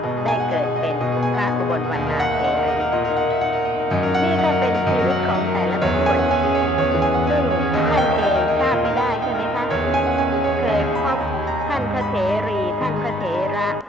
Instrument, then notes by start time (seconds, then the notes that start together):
grand piano
0.03 B2 D#5
0.17 D#4 G#4
0.28 G#5
0.40 F#5
0.51 D#4 G#5
0.65 G#4
0.76 D#5
0.85 D#4 G#4
1.00 B2 D#5
1.12 G#4
1.17 B3
1.23 G#5
1.34 F#5
1.47 D#4 G#5
1.58 G#4
1.70 D#5
1.80 D#4 G#4
1.95 D#2 D#5
2.07 A#4
2.11 D#4
2.20 F#5
2.32 E5
2.44 D#4 F#5
2.57 A#4
2.68 D#5
2.77 D#4 A#4
2.93 A#2 D#5
3.05 A#4
3.10 D#4
3.16 F#5
3.30 E5
3.41 D#4 F#5
3.53 A#4
3.65 D#5
3.74 D#4
3.79 A#4
3.90 F#2 D#5
4.03 A#4
4.07 D#4
4.14 F#5
4.27 E5
4.39 D#4 F#5
4.51 A#4
4.62 D#5
4.70 D#4
4.74 A#4
4.87 F#2 D#5
4.99 F#3 A#4
5.10 F#5
5.23 E5
5.34 D#4 F#5
5.46 A#4
5.57 D#5
5.66 D#4
5.70 A#4
5.81 E2 C#5
5.94 G#4
5.99 C#4
6.06 G#5
6.19 F#5
6.31 C#4 G#5
6.43 G#4
6.55 C#5
6.63 C#4 G#4
6.78 E2 C#5
6.91 E3 G#4
7.02 G#5
7.14 F#5
7.27 C#4 G#5
7.39 G#4
7.51 C#5
7.59 C#4 G#4
7.74 D#2 D#5
7.86 D#4 A#4
7.97 G5
8.11 E5
8.23 D#4 G5
8.35 A#4
8.48 D#5
8.56 D#4 A#4
8.72 A#2 D#5
8.85 A#4
8.90 D#4
8.97 G5
9.10 E5
9.22 D#4 G5
9.35 A#4
9.45 D#5
9.55 D#4 A#4
9.70 E2 C#5
9.83 C#4 G#4
9.94 G#5
10.06 F#5
10.18 C#4 G#5
10.32 G#4
10.44 C#5
10.53 C#4 G#4
10.68 D#2 D#5
10.81 G#4
10.85 D#4
10.95 B5
11.07 A#5
11.20 D#2 D#5
11.33 G4
11.38 D#4
11.47 A#5
11.61 G#5
11.75 G#2 D#5
11.88 G#4
11.93 D#4
12.01 B5
12.15 A#5
12.28 D#4 B5
12.43 G#4
12.55 D#5
12.63 D#4
12.69 G#4
12.81 D#3 D#5
12.96 D#4 G#4
13.09 B5
13.21 A#5
13.34 D#4 B5
13.47 G#4
13.60 D#5
13.68 D#4
13.72 G#4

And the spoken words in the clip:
ได้เกิดเป็นพระอุบลวรรณาเถรีนี่ก็เป็นชีวิตของแต่ละบุคคลซึ่งท่านเองทราบไม่ได้ใช่ไหมคะเคยพบท่านพระเถรีท่านพระเถระ